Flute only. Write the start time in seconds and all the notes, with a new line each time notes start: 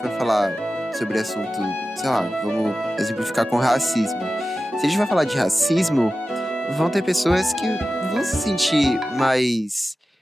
0.06 E5
0.25 D5
0.42 C#5
0.58 E5
0.93 C#5
1.10 C#5
1.28 E5
1.44 F#5
1.61 G#5
1.96 F#5
2.13 E5
2.31 E5
2.47 D5
2.63 E5
2.98 C#5
3.16 B4
3.35 C#5
3.52 D5
3.70 E5
4.06 F#5
4.22 E5
4.40 F#5
4.57 G#5
4.73 A5
5.08 F#5
5.24 B4
5.60 D5
5.77 E5
5.96 E5
6.12 F#5
6.28 E5
7.30 G#5
7.42 A5
7.52 G#5
7.63 F#5
7.80 E5
8.16 C#5
8.32 D5
8.67 E5
8.83 F#5
9.19 A5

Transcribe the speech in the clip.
vai falar sobre assunto, sei lá, vamos exemplificar com racismo. Se a gente vai falar de racismo, vão ter pessoas que vão se sentir mais,